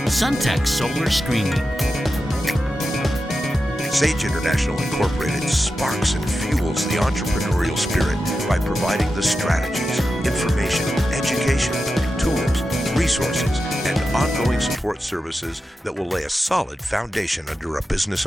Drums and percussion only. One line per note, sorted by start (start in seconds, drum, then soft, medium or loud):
0.07 kick loud
0.07 snare loud
0.07 closed hi-hat medium
0.33 open hi-hat medium
0.46 closed hi-hat medium
0.57 kick loud
0.57 closed hi-hat medium
0.81 open hi-hat loud
0.81 high conga medium
0.81 low conga medium
0.96 closed hi-hat medium
1.06 kick loud
1.06 snare loud
1.06 closed hi-hat medium
1.31 open hi-hat medium
1.31 high conga medium
1.31 low conga medium
1.45 closed hi-hat medium
1.56 kick loud
1.56 closed hi-hat medium
1.81 open hi-hat loud
1.94 closed hi-hat medium
2.06 kick loud
2.06 snare loud
2.06 closed hi-hat medium
2.30 kick medium
2.30 open hi-hat loud
2.44 closed hi-hat medium
2.55 kick loud
2.55 closed hi-hat medium
2.80 open hi-hat loud
2.80 high conga medium
2.94 closed hi-hat medium
2.94 low conga medium
3.05 kick loud
3.05 snare loud
3.05 closed hi-hat medium
3.30 open hi-hat loud
3.30 high conga medium
3.44 closed hi-hat medium
3.55 kick loud
3.55 closed hi-hat medium
3.69 low conga medium
3.79 open hi-hat loud
3.93 closed hi-hat medium
4.04 kick loud
4.04 snare loud
4.04 closed hi-hat medium
4.29 kick medium
4.29 open hi-hat loud
4.43 closed hi-hat medium
4.53 kick loud
4.53 closed hi-hat medium
4.78 open hi-hat loud
4.78 high conga medium
4.78 low conga medium
4.92 closed hi-hat medium
5.02 kick loud
5.02 snare loud
5.02 closed hi-hat medium
5.27 open hi-hat medium
5.27 high conga loud
5.27 low conga medium
5.41 closed hi-hat medium
5.52 kick loud
5.52 closed hi-hat medium
5.52 cabasa soft
5.67 cross-stick medium
5.78 open hi-hat loud
5.78 cabasa medium
5.91 closed hi-hat medium
5.91 muted conga soft
5.91 cabasa medium
6.02 kick loud
6.02 snare loud
6.02 closed hi-hat medium
6.02 cabasa soft
6.27 kick medium
6.27 open hi-hat loud
6.27 muted conga medium
6.27 cabasa medium
6.41 closed hi-hat medium
6.41 cabasa medium
6.52 kick loud
6.52 closed hi-hat medium
6.52 cabasa medium
6.77 cross-stick medium
6.77 open hi-hat loud
6.77 muted conga soft
6.77 high conga medium
6.77 cabasa medium
6.90 cross-stick medium
6.90 closed hi-hat medium
6.90 low conga medium
6.90 cabasa medium
7.01 kick loud
7.01 snare loud
7.01 closed hi-hat medium
7.01 cabasa medium
7.15 muted conga medium
7.26 open hi-hat medium
7.26 high conga medium
7.26 cabasa medium
7.40 closed hi-hat medium
7.40 cabasa medium
7.51 kick loud
7.51 closed hi-hat medium
7.51 cabasa soft
7.65 cross-stick medium
7.65 muted conga soft
7.65 low conga medium
7.76 open hi-hat loud
7.76 cabasa medium
7.90 closed hi-hat medium
7.90 cabasa medium
8.01 kick loud
8.01 snare loud
8.01 closed hi-hat medium
8.01 muted conga medium
8.01 cabasa medium
8.25 open hi-hat loud
8.25 cabasa medium
8.40 closed hi-hat medium
8.40 cabasa medium
8.51 kick loud
8.51 closed hi-hat medium
8.51 muted conga soft
8.51 cabasa soft
8.75 open hi-hat loud
8.75 high conga medium
8.75 low conga medium
8.75 cabasa medium
8.88 cross-stick medium
8.88 closed hi-hat medium
8.88 muted conga medium
8.88 cabasa medium
9.00 kick loud
9.00 snare loud
9.00 closed hi-hat medium
9.00 cabasa soft
9.24 open hi-hat loud
9.24 high conga medium
9.24 low conga medium
9.24 cabasa medium
9.38 closed hi-hat medium
9.38 muted conga soft
9.38 cabasa medium
9.50 kick loud
9.50 closed hi-hat medium
9.50 cabasa soft
9.63 cross-stick medium
9.75 open hi-hat loud
9.75 muted conga medium
9.75 cabasa medium
9.88 closed hi-hat medium
9.88 cabasa medium
9.99 kick loud
9.99 snare loud
9.99 closed hi-hat medium
9.99 cabasa soft
10.24 kick medium
10.24 open hi-hat medium
10.24 muted conga medium
10.24 cabasa medium
10.38 closed hi-hat medium
10.38 cabasa medium
10.49 kick loud
10.49 closed hi-hat medium
10.49 cabasa medium
10.63 muted conga medium
10.73 cross-stick medium
10.73 open hi-hat loud
10.73 high conga medium
10.73 cabasa loud
10.87 cross-stick medium
10.87 closed hi-hat medium
10.87 low conga medium
10.87 cabasa medium
10.97 kick loud
10.97 snare loud
10.97 closed hi-hat medium
10.97 cabasa soft
11.12 muted conga medium
11.23 open hi-hat loud
11.23 high conga medium
11.23 cabasa medium
11.36 closed hi-hat medium
11.36 cabasa medium
11.48 kick loud
11.48 closed hi-hat medium
11.48 muted conga medium
11.48 cabasa medium
11.62 cross-stick medium
11.62 low conga medium
11.73 open hi-hat loud
11.73 cabasa medium
11.86 closed hi-hat medium
11.86 cabasa medium
11.97 kick loud
11.97 snare loud
11.97 closed hi-hat medium
11.97 muted conga soft
11.97 cabasa soft
12.23 kick medium
12.23 open hi-hat loud
12.23 cabasa medium
12.36 closed hi-hat medium
12.36 muted conga medium
12.36 cabasa medium
12.47 kick loud
12.47 closed hi-hat medium
12.47 cabasa soft
12.72 open hi-hat loud
12.72 high conga medium
12.72 low conga medium
12.72 cabasa medium
12.85 cross-stick medium
12.85 closed hi-hat medium
12.85 muted conga medium
12.85 cabasa medium
12.96 kick loud
12.96 snare loud
12.96 open hi-hat medium
12.96 cabasa soft
13.21 open hi-hat loud
13.21 muted conga medium
13.21 high conga medium
13.21 low conga medium
13.21 cabasa medium
13.36 closed hi-hat medium
13.36 cabasa medium
13.46 kick loud
13.46 closed hi-hat medium
13.46 crash medium
13.46 cabasa soft
13.60 closed hi-hat soft
13.71 open hi-hat loud
13.71 cabasa medium
13.84 closed hi-hat medium
13.84 muted conga soft
13.84 cabasa medium
13.96 kick loud
13.96 snare loud
13.96 closed hi-hat medium
13.96 cabasa medium
14.09 closed hi-hat medium
14.21 kick medium
14.21 open hi-hat loud
14.21 muted conga medium
14.21 cabasa medium
14.34 closed hi-hat medium
14.34 cabasa medium
14.45 kick loud
14.45 closed hi-hat medium
14.45 cabasa soft
14.59 closed hi-hat soft
14.70 open hi-hat loud
14.70 muted conga medium
14.70 cabasa loud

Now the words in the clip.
Suntech Solar Screening. Sage International Incorporated sparks and fuels the entrepreneurial spirit by providing the strategies, information, education, tools, resources, and ongoing support services that will lay a solid foundation under a business